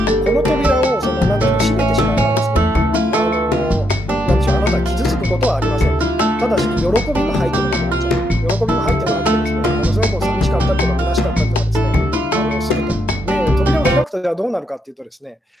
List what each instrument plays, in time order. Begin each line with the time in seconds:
Already playing: upright bass G1
0.06 nylon-string guitar D3 G3 A#3 D4 A4, marimba A4, high bongo, high conga, maracas
0.26 marimba A#4, high conga, claves, maracas
0.44 nylon-string guitar G3 A#3 D4 A4, cuban tres D4, high bongo, high conga, maracas
0.64 upright bass D2, cuban tres A4, marimba D5, high bongo, high conga, maracas
0.83 muted nylon-string guitar stroke, high bongo, high conga, claves, maracas
1.02 nylon-string guitar G3 A#3 D4 A4, cuban tres G4, high bongo, high conga, maracas
1.21 upright bass A1, nylon-string guitar G3 A#3 D4 A4, high bongo, low bongo, high conga, maracas
1.41 nylon-string guitar G3 A#3 D4 A4, cuban tres A3, marimba C#5, high bongo, high conga, maracas
1.60 nylon-string guitar E3 A3 C#4 E4, high bongo, high conga, claves, maracas
1.79 cuban tres C#4, high conga, maracas
1.98 nylon-string guitar E3 A3 C#4 E4, cuban tres A3, high bongo, high conga, maracas
2.17 upright bass A2, cuban tres C#4, high bongo, high conga, claves, maracas
2.36 muted nylon-string guitar stroke, high bongo, high conga, maracas
2.55 upright bass E2, cuban tres A3, nylon-string guitar A3 C#4 E4, high bongo, high conga, maracas
2.74 upright bass D2, nylon-string guitar E3 A3 C#4 E4, low bongo, high conga, claves, maracas
2.93 nylon-string guitar A3 C#4 E4, cuban tres F4, low bongo, high conga, maracas
3.12 nylon-string guitar D3 A3 D4 F4, cuban tres A3, high bongo, high conga, maracas
3.32 high conga, claves, maracas
3.51 nylon-string guitar D3 A3 D4 F4, cuban tres F4, high bongo, high conga, maracas
3.70 upright bass G1, high bongo, high conga, maracas
3.90 muted nylon-string guitar stroke, high bongo, high conga, low conga, claves, maracas
4.08 nylon-string guitar G3 A#3 D4 G4, cuban tres D4, high bongo, high conga, maracas
4.27 upright bass C2, nylon-string guitar G3 A#3 D4 G4, high bongo, low bongo, high conga, maracas
4.47 nylon-string guitar G3 A#3 D4 G4, cuban tres G4, high bongo, high conga, maracas
4.66 nylon-string guitar C3 F3 A#3 C4 F4, high bongo, high conga, claves, maracas
4.86 cuban tres F4, high conga, maracas
5.05 nylon-string guitar F3 A#3 C4 F4, high bongo, high conga, maracas
5.23 upright bass A1, high bongo, high conga, claves, maracas
5.43 muted nylon-string guitar stroke, high bongo, high conga, maracas
5.62 nylon-string guitar G3 D4 E4, cuban tres A4, high bongo, high conga, maracas
5.81 upright bass D2, nylon-string guitar D3 G3 D4 E4, high bongo, low bongo, high conga, claves, maracas
6.00 nylon-string guitar G3 D4 E4, cuban tres F4, high bongo, high conga, maracas
6.19 nylon-string guitar D3 A3 D4 F4, cuban tres A3, high bongo, high conga, maracas
6.39 high conga, claves, maracas
6.57 nylon-string guitar D3 A3 D4 F4, cuban tres F4, high bongo, high conga, maracas
6.77 upright bass G1, high bongo, high conga, maracas
6.96 muted nylon-string guitar stroke, high bongo, high conga, low conga, claves, maracas
7.15 nylon-string guitar G3 A#3 D4 G4, cuban tres D4, high bongo, high conga, low conga, maracas
7.34 upright bass C2, nylon-string guitar G3 A#3 D4 G4, high bongo, low bongo, high conga, maracas
7.53 nylon-string guitar G3 A#3 D4 G4, cuban tres G4, high bongo, high conga, maracas
7.72 nylon-string guitar C3 F3 A#3 C4 F4, high bongo, high conga, claves, maracas
7.92 cuban tres F4, high conga, maracas
8.11 nylon-string guitar F3 A#3 C4 F4, high bongo, high conga, maracas
8.30 upright bass A1, high bongo, high conga, claves, maracas
8.49 muted nylon-string guitar stroke, high bongo, high conga, maracas
8.68 upright bass C2, nylon-string guitar G3 D4 E4, cuban tres A4, high bongo, high conga, maracas
8.87 upright bass D2, nylon-string guitar D3 G3 D4 E4, high bongo, low bongo, high conga, claves, maracas
9.06 nylon-string guitar G3 D4 E4, cuban tres F4, high bongo, high conga, maracas
9.25 nylon-string guitar D3 A3 D4 F4, cuban tres A3, high bongo, maracas
9.45 high conga, claves, maracas
9.64 nylon-string guitar D3 A3 D4 F4, cuban tres F4, high bongo, high conga, maracas
9.83 upright bass G1, high bongo, high conga, maracas
10.03 muted nylon-string guitar stroke, high bongo, high conga, low conga, claves, maracas
10.21 nylon-string guitar G3 A#3 D4 G4, cuban tres D4, high bongo, high conga, maracas
10.40 upright bass C2, nylon-string guitar G3 A#3 D4 G4, high bongo, low bongo, high conga, maracas
10.59 nylon-string guitar G3 A#3 D4 G4, cuban tres G4, high bongo, high conga, maracas
10.79 nylon-string guitar C3 F3 A#3 C4 F4, high bongo, high conga, claves, maracas
10.99 cuban tres F4, high conga, maracas
11.17 nylon-string guitar F3 A#3 C4 F4, high bongo, high conga, maracas
11.36 upright bass A1, high bongo, high conga, claves, maracas
11.56 muted nylon-string guitar stroke, high bongo, high conga, maracas
11.75 nylon-string guitar G3 D4 E4, cuban tres A4, high bongo, high conga, maracas
11.94 upright bass D2, nylon-string guitar D3 G3 D4 E4, high bongo, low bongo, high conga, claves, maracas
12.13 nylon-string guitar G3 D4 E4, cuban tres F4, high bongo, high conga, maracas
12.32 nylon-string guitar D3 A3 D4 F4, cuban tres A3, high bongo, high conga, maracas
12.51 high conga, claves, maracas
12.70 nylon-string guitar D3 A3 D4 F4, cuban tres F4, high bongo, high conga, maracas
12.90 upright bass G1, high bongo, high conga, maracas
13.09 muted nylon-string guitar stroke, high bongo, high conga, low conga, claves, maracas
13.28 nylon-string guitar G3 A#3 D4 G4, cuban tres D4, high bongo, high conga, maracas
13.47 upright bass C2, nylon-string guitar G3 A#3 D4 G4, high bongo, low bongo, high conga, maracas
13.66 nylon-string guitar G3 A#3 D4 G4, cuban tres G4, high bongo, high conga, maracas
13.85 upright bass C2, nylon-string guitar A#3 C4 F4, cuban tres C4 F4 G4, high bongo, high conga, claves, maracas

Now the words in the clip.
この扉をその何でしょう閉めてしまえばですね、あの何でしょうあなたは傷つくことはありませんと。ただし、喜びも入ってこなくなっちゃうと。喜びも入ってこなくて、ですねものすごいこう寂しかったりとか、虚しかったりとかですねあのすると。で、扉を開くと、はどうなるかっていうと、ですね、